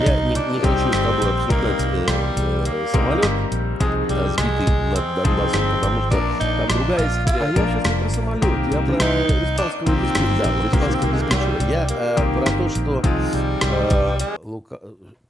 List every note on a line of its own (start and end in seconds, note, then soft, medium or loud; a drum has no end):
0.00 0.25 G3 medium
0.00 0.25 C4 medium
0.00 0.25 D#4 medium
0.00 0.37 D#4 loud
0.00 0.26 A#4 medium
0.06 0.37 C2 medium
0.06 kick medium
0.06 closed hi-hat medium
0.35 0.66 D4 medium
0.35 closed hi-hat medium
0.63 0.85 C2 medium
0.63 1.42 G3 medium
0.63 1.43 C4 medium
0.63 1.51 C4 loud
0.63 1.43 D#4 medium
0.63 1.43 G4 medium
0.63 kick medium
0.63 closed hi-hat medium
0.93 1.13 G1 medium
0.93 cross-stick loud
0.93 closed hi-hat medium
1.22 1.42 A#1 medium
1.22 closed hi-hat medium
1.49 1.71 C2 medium
1.49 2.55 G3 medium
1.49 2.10 A#3 medium
1.49 2.56 C4 medium
1.49 2.56 D#4 medium
1.49 2.56 A#4 medium
1.49 kick loud
1.49 closed hi-hat medium
1.79 2.00 C2 medium
1.79 closed hi-hat medium
2.08 2.29 C2 medium
2.08 2.66 G3 medium
2.08 cross-stick loud
2.08 closed hi-hat medium
2.37 2.68 C2 medium
2.37 closed hi-hat medium
2.65 3.48 A#3 medium
2.65 closed hi-hat medium
2.94 3.15 C2 medium
2.94 3.73 G3 medium
2.94 3.73 C4 medium
2.94 3.74 D#4 medium
2.94 3.74 A#4 medium
2.94 kick medium
2.94 closed hi-hat medium
3.23 3.44 G1 medium
3.23 cross-stick loud
3.23 closed hi-hat medium
3.52 3.73 A#1 medium
3.52 closed hi-hat medium
3.80 4.01 C2 loud
3.80 4.86 F3 medium
3.80 3.94 G#3 medium
3.80 4.86 C4 medium
3.80 4.87 D#4 medium
3.80 4.87 G#4 medium
3.80 kick medium
3.80 closed hi-hat medium
4.09 4.30 C2 medium
4.09 4.37 G3 medium
4.09 closed hi-hat medium
4.38 4.59 C2 medium
4.38 4.97 G#3 medium
4.38 cross-stick loud
4.38 closed hi-hat medium
4.67 4.99 C2 medium
4.67 kick medium
4.67 closed hi-hat medium
4.95 6.10 C4 medium
4.95 closed hi-hat medium
5.24 5.46 C2 medium
5.24 6.04 F3 medium
5.24 6.04 C4 medium
5.24 6.04 D#4 medium
5.24 6.05 G#4 medium
5.24 kick medium
5.24 closed hi-hat medium
5.53 5.75 G1 medium
5.53 cross-stick loud
5.53 closed hi-hat medium
5.83 6.11 G#1 medium
5.83 closed hi-hat medium
6.11 6.32 A#1 loud
6.11 7.17 F3 medium
6.11 7.18 A#3 medium
6.11 6.38 D4 medium
6.11 7.18 D4 medium
6.11 7.18 A#4 medium
6.11 kick loud
6.11 closed hi-hat medium
6.40 6.62 A#1 medium
6.40 6.70 D#4 medium
6.40 closed hi-hat medium
6.69 6.90 A#1 medium
6.69 6.99 D4 medium
6.69 cross-stick loud
6.69 closed hi-hat medium
6.98 7.30 A#1 medium
6.98 7.26 F4 medium
6.98 closed hi-hat medium
7.27 7.81 F4 medium
7.27 kick medium
7.27 closed hi-hat medium
7.56 7.77 A#1 medium
7.56 8.35 F3 medium
7.56 8.35 A#3 medium
7.56 8.36 D4 medium
7.56 8.36 A#4 medium
7.56 kick medium
7.56 closed hi-hat medium
7.84 8.14 F1 medium
7.84 cross-stick loud
7.84 closed hi-hat medium
8.14 8.35 A#1 medium
8.14 closed hi-hat medium
8.42 8.63 C2 loud
8.42 9.48 D#3 medium
8.42 9.48 A#3 medium
8.42 9.48 C4 medium
8.42 9.48 G4 medium
8.42 kick medium
8.42 closed hi-hat medium
8.71 8.92 C2 medium
8.71 closed hi-hat medium
9.00 9.21 C2 medium
9.00 9.55 D#4 loud
9.00 cross-stick loud
9.00 closed hi-hat medium
9.29 9.60 C2 medium
9.29 kick medium
9.29 closed hi-hat medium
9.58 9.71 D4 medium
9.58 closed hi-hat medium
9.86 10.08 C2 medium
9.86 10.66 D#3 medium
9.86 10.66 A#3 medium
9.86 10.66 C4 medium
9.86 10.76 C4 loud
9.86 9.94 F4 medium
9.86 kick medium
9.86 closed hi-hat medium
9.94 10.70 G4 medium
10.15 10.36 G1 medium
10.15 cross-stick loud
10.15 closed hi-hat medium
10.44 10.65 A#1 medium
10.44 closed hi-hat medium
10.72 10.94 C2 medium
10.72 11.79 D#3 medium
10.72 11.79 A#3 medium
10.72 10.96 A#3 medium
10.72 11.79 C4 medium
10.72 11.79 G4 medium
10.72 kick loud
10.72 closed hi-hat medium
10.95 11.06 C4 medium
11.02 11.23 C2 medium
11.02 11.15 A#3 medium
11.02 closed hi-hat medium
11.13 11.23 G#3 medium
11.22 11.31 A#3 medium
11.31 11.52 C2 medium
11.31 11.85 G3 medium
11.31 cross-stick loud
11.31 closed hi-hat medium
11.60 11.91 C2 loud
11.60 closed hi-hat medium
11.89 12.72 A#3 medium
11.89 closed hi-hat medium
12.17 12.39 C2 medium
12.17 12.96 D#3 medium
12.17 12.97 A#3 medium
12.17 12.97 C4 medium
12.17 12.97 G4 medium
12.17 kick medium
12.17 closed hi-hat medium
12.46 12.67 G1 medium
12.46 cross-stick loud
12.46 closed hi-hat medium
12.75 12.96 A#1 medium
12.75 closed hi-hat medium
13.03 13.25 C2 loud
13.03 14.09 D#3 medium
13.03 14.10 F3 medium
13.03 13.36 G#3 medium
13.03 14.10 C4 medium
13.03 14.10 F4 medium
13.03 kick loud
13.03 closed hi-hat medium
13.33 13.54 C2 medium
13.33 14.20 G3 medium
13.33 closed hi-hat medium
13.61 13.83 C2 medium
13.61 cross-stick loud
13.61 closed hi-hat medium
13.90 14.22 C2 medium
13.90 kick medium
13.90 closed hi-hat medium
14.19 14.36 G#3 medium
14.19 closed hi-hat medium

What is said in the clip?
я не, не хочу с тобой обсуждать э, э, самолет, э, сбитый над Донбассом, потому что там другая история. А я сейчас не про самолет, я Ты... про испанского диспетчера. Да, про испанского диспетчера. Я э, про то, что Лука...